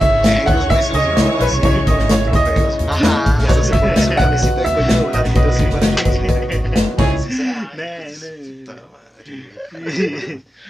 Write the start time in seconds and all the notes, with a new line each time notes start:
Already playing: C#3 G#3 C#4 E4 C#5 C#6
0.00 G#1 E5, kick, closed hi-hat
0.24 E4 C#5 E5, snare, closed hi-hat
0.46 D#2 E4 C#5 F#5, kick, closed hi-hat
0.70 E4 C#5 D#5 E5, kick, closed hi-hat
0.93 C#2 D#5, closed hi-hat
1.05 E2
1.17 C#2 E4 C#5 E5, snare, closed hi-hat
1.35 C#5
1.40 B1 B4, closed hi-hat
1.52 C2
1.62 C#2 C#3 E4 C#5 D#5, kick, closed hi-hat
1.87 G#1 D#5, kick, closed hi-hat
1.99 snare
2.09 E4 C#5 D#5, snare, closed hi-hat
2.27 E5
2.33 D#2 E4 C#5 D#5, kick, closed hi-hat
2.45 closed hi-hat
2.56 E4 C#5 D#5, kick, closed hi-hat
2.79 D#2, closed hi-hat
2.91 E2, closed hi-hat
3.03 E2 E4 C#5 D#5, snare, closed hi-hat
3.26 A1, kick, closed hi-hat
3.38 A#1, snare
3.48 B1 B2 F#3 B3 F#4 B4 C#5 D#5, kick, closed hi-hat
3.72 F#1 E5, kick, closed hi-hat
3.95 C#2 F#4 B4 D#5, snare, closed hi-hat
4.17 B1 F#4 B4 D#5 F#5, kick, closed hi-hat
4.42 D#3 F#3 B3 F#4 B4 D#5, kick, closed hi-hat
4.64 D#2 E5, snare, closed hi-hat
4.79 B1
4.88 B1 F#4 B4 D#5, snare, closed hi-hat
5.13 A1 D#5, closed hi-hat
5.24 A#1, snare
5.35 B1 B2 F#4 B4 C#5 D#5, kick, closed hi-hat
5.59 F#1, kick, closed hi-hat
5.70 snare
5.81 F#4 B4 D#5, snare, closed hi-hat
6.04 F#1 F#4 B4 D#5, kick, closed hi-hat
6.28 F#4 B4 D#5, kick, closed hi-hat
6.52 G#1, closed hi-hat
6.64 G#1
6.74 F#1 F#4 B4 D#5, snare, closed hi-hat
6.97 C#2 D#3 E3 G#3 C#4 D#4 E4 G#4 C#5 D#5, kick, crash